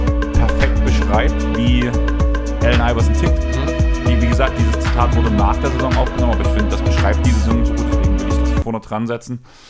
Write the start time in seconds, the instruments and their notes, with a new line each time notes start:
Already playing: log drum bass B1, string section A3 B3 D4
0.07 marimba D4 A4 C#5, kick, shaker
0.22 cross-stick, shaker
0.34 log drum bass B1, shaker
0.49 marimba D4 A4 C#5, cross-stick, shaker
0.61 kick, clap, shaker
0.76 log drum bass A1, shaker
0.87 log drum bass B1, shaker
1.02 cross-stick, shaker
1.14 log drum bass B1, marimba D4 A4 C#5, kick, shaker
1.28 shaker
1.40 shaker
1.55 marimba D4 A4 C#5, cross-stick, shaker
1.67 kick, shaker
1.82 cross-stick, shaker
1.93 log drum bass A1, marimba D4 A4 C#5, shaker
2.08 cross-stick, shaker
2.20 log drum bass A1, marimba D4 A4 C#5, kick, shaker
2.35 cross-stick, shaker
2.47 shaker
2.61 log drum bass B1, marimba D4 A4 C#5, shaker
2.73 log drum bass D2, kick, clap, shaker
2.88 shaker
2.99 log drum bass C#2, string section C#3 B3 E4 D#5, shaker
3.14 shaker
3.26 log drum bass C#2, marimba E4 B4 D#5, kick, shaker
3.41 shaker
3.53 shaker
3.67 log drum bass B1, marimba E4 B4 D#5, shaker
3.79 kick, shaker
3.94 shaker
4.06 log drum bass C#2, marimba E4 B4 D#5, shaker
4.21 shaker
4.32 marimba E4 B4 D#5, kick, shaker
4.47 cross-stick, shaker
4.59 log drum bass C#2, shaker
4.73 marimba E4 B4 D#5, cross-stick, shaker
4.86 kick, clap, shaker
5.00 log drum bass B1, shaker
5.12 log drum bass C#2, string section C#4, shaker
5.26 cross-stick, shaker
5.38 log drum bass C#2, marimba E4 B4 D#5, kick, shaker
5.53 shaker
5.65 shaker
5.79 marimba E4 B4 D#5, cross-stick, shaker
5.92 kick, clap, shaker
6.06 cross-stick, shaker
6.18 log drum bass B1, marimba E4 B4 D#5, shaker
6.33 cross-stick, shaker
6.44 log drum bass B1, marimba E4 B4 D#5, shaker
6.59 cross-stick, shaker
6.71 shaker
6.86 log drum bass C#2, marimba E4 B4 D#5, shaker
6.98 log drum bass D2, clap, shaker
7.13 shaker
7.24 log drum bass C#2, open hi-hat, shaker
7.39 shaker
7.51 log drum bass B1, string section A3 D4, marimba D4 A4 C#5, kick, shaker
7.65 shaker
7.77 shaker
7.92 log drum bass A1, marimba D4 A4 C#5, shaker
8.04 kick, shaker
8.19 shaker
8.30 log drum bass B1, marimba D4 A4 C#5, shaker
8.45 shaker
8.57 marimba D4 A4 C#5, kick, shaker